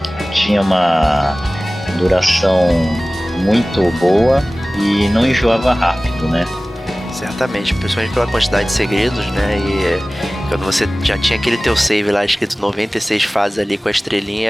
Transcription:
Already playing: D#2 F#2 F#3 G#3 C#4 F#4 E5
0.17 F#3 G#3 C#4 F#4, snare, closed hi-hat
0.60 F#3 G#3 C#4 F#4, closed hi-hat
0.80 G#3 C#4 F#4
1.03 C#2 F#5, kick, closed hi-hat
1.23 G#3 C#4 F#4, snare
1.42 G#2 F#3 G#3 C#4 F#4, kick, closed hi-hat
1.64 G#3 C#4 F#4, closed hi-hat
1.85 F#2 F#3 G#3 C#4 F#4, snare, closed hi-hat
2.05 G#3 C#4 F#4, kick
2.26 E2 F#3 G#3 C#4 F#4 G#5, closed hi-hat
2.46 G#3 C#4 F#4
2.67 E2 F#2 B2 E3 B3 E4 F#4 B5, kick
2.71 E1, closed hi-hat
2.99 A#5
3.09 E3 B3 E4 F#4, closed hi-hat
3.28 G#5
3.51 E2 B2 E3 B3 E4 F#4 F#5, snare, closed hi-hat
3.75 E1
3.81 A#5
3.94 E3 B3 E4 F#4, closed hi-hat
4.09 G#5
4.14 F#1 E3 B3 E4 F#4
4.38 E1 F#5, kick, closed hi-hat
4.57 E3 B3 E4 F#4
4.64 A#5
4.78 E3 B3 E4 F#4, closed hi-hat
4.94 G#5
5.00 E1 E3 B3 E4 F#4, closed hi-hat
5.20 E2 B2 E3 B3 E4 F#4 F#5, snare, closed hi-hat
5.40 E3 B3 E4 F#4, kick
5.50 E5
5.61 A#1 E3 B3 E4 F#4, closed hi-hat
5.77 D#5
5.82 E3 B3 E4 F#4
6.04 B1 B2 F#3 B3 D#4 F#4, kick, closed hi-hat
6.44 G#1 F#3 B3 D#4 F#4, closed hi-hat
6.86 B2 F#3 B3 D#4 F#4, snare, closed hi-hat
7.29 F#3 B3 D#4 F#4, closed hi-hat
7.49 B3 D#4 F#4
7.71 F#2 C#6, kick, closed hi-hat
7.89 B3 D#4 F#4
8.00 B5
8.11 B1 F#3 B3 D#4 F#4, closed hi-hat
8.28 F#4 A#5
8.33 G#1 B3 D#4, closed hi-hat
8.52 B2 F#3 B3 D#4 F#4, snare, closed hi-hat
8.56 G#5
8.74 B2 B3 D#4 F#4, kick
8.85 F#5
8.95 B1 F#3 B3 D#4 F#4, closed hi-hat
9.11 F#4 E5
9.16 B3 D#4
9.36 C#2 C#3 F3 G#3 C#4 F4, kick, closed hi-hat
9.40 F#5
9.67 E5
9.78 F3 G#3 C#4 F4, closed hi-hat
9.92 D#5
10.19 C#3 F3 G#3 C#4 F4, closed hi-hat
10.23 snare
10.43 C#2
10.60 F3 G#3 C#4 F4, closed hi-hat
10.81 F2 G#3 C#4 F4
11.03 C#2 C#6, kick, closed hi-hat
11.23 G#3 C#4 F4
11.31 B5
11.44 F3 G#3 C#4 F4, closed hi-hat
11.61 A#5
11.65 C#2 G#3 C#4 F4, closed hi-hat

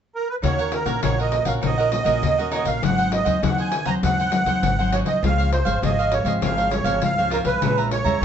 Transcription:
0.15 A#4
0.29 B4
0.42 D#2 D#3 A#3 C#4 D#4 F#4 A#4 C#5 F#5, pandeiro
0.58 A#4 C#5 F#5, pandeiro
0.72 A#4, muted cavaquinho stroke, pandeiro
0.86 A#1 A#3 C#4 F#4 A#4 C#5 F#5, pandeiro
1.02 A#1 A#2 A#3 C#4 D#4 F#4 A#4 C#5 F#5, pandeiro
1.18 A#4 C#5 D#5 F#5, pandeiro
1.32 pandeiro
1.45 A#1 A#3 C#4 F#4 A#4 C#5 F5 F#5, pandeiro
1.61 A#1 D#3 D#4 A#4 C#5 D#5 F#5, pandeiro
1.78 A#4 C#5 F#5, pandeiro
1.91 A#3 C#4 F#4, muted cavaquinho stroke, pandeiro
2.04 A#1 A#3 C#4 F#4 A#4 C#5 F#5, pandeiro
2.22 D#2 A#2, pandeiro
2.38 A#3 C#4 F#4 A#4 C#5 F#5, pandeiro
2.51 D#4 A#4 C#5 D#5 F#5, pandeiro
2.65 A#1 A#4 C#5 F5 F#5, pandeiro
2.82 G#1 G#2 F#3 C4 D#4 F#4 G#4 C5 F#5, pandeiro
2.98 G#4 C5 F#5, pandeiro
3.11 D#5, muted cavaquinho stroke, pandeiro
3.25 D#2 F#3 C4 D#4 G#4 C5 F#5, pandeiro
3.42 D#2 D#3 F#3 C4 D#4 F#4 G#4 C5 F#5, pandeiro
3.58 G#4 C5 F#5 G#5, pandeiro
3.72 pandeiro
3.85 D#2 F#3 C4 D#4 G#4 C5 F#5 A#5, pandeiro
4.03 D#2 G#2 F#4 G#4 C5 F#5, pandeiro
4.19 G#4 C5 F#5, pandeiro
4.31 F#3 C4 D#4, muted cavaquinho stroke, pandeiro
4.45 D#2 F#3 C4 D#4 G#4 C5 F#5, pandeiro
4.62 G#1 D#3, pandeiro
4.79 F#3 C4 D#4 G#4 C5 F#5, pandeiro
4.92 F#4 G#4 C5 C#5 F#5, pandeiro
5.05 C2 G#4 C5 D#5 F#5, pandeiro
5.22 C#2 C#3 F3 G#3 C4 F4 C5 C#5 F5, pandeiro
5.38 C5 C#5 F5, pandeiro
5.51 C5, muted cavaquinho stroke, pandeiro
5.65 G#1 F3 G#3 C4 C5 C#5 F5, pandeiro
5.82 G#1 G#2 F3 G#3 C4 F4 C5 C#5 D#5 F5, pandeiro
5.99 C5 C#5 F5, pandeiro
6.12 C#5, pandeiro
6.24 G#1 F3 G#3 C4 C5 C#5 D#5 F5, pandeiro
6.41 G#1 C#3 F4 C5 C#5 F5, pandeiro
6.57 C5 C#5 F5, pandeiro
6.70 F3 G#3 C4 C#5, muted cavaquinho stroke, pandeiro
6.84 G#1 F3 G#3 C4 C5 C#5 F5, pandeiro
7.02 C#2 G#2 F5, pandeiro
7.18 F3 G#3 C4 C5 C#5 F5, pandeiro
7.30 F4 A#4 C5 C#5 F5, pandeiro
7.44 C2 B4 C5 C#5 F5, pandeiro
7.61 A#1 A#2 E3 G#3 C#4 G#4 C#5 E5 A#5, pandeiro
7.77 C#5 E5 A#5, pandeiro
7.91 C#5, muted cavaquinho stroke, pandeiro
8.04 E2 E3 G#3 C#4 C#5 E5 A#5, pandeiro
8.21 E2 G#4 C#5

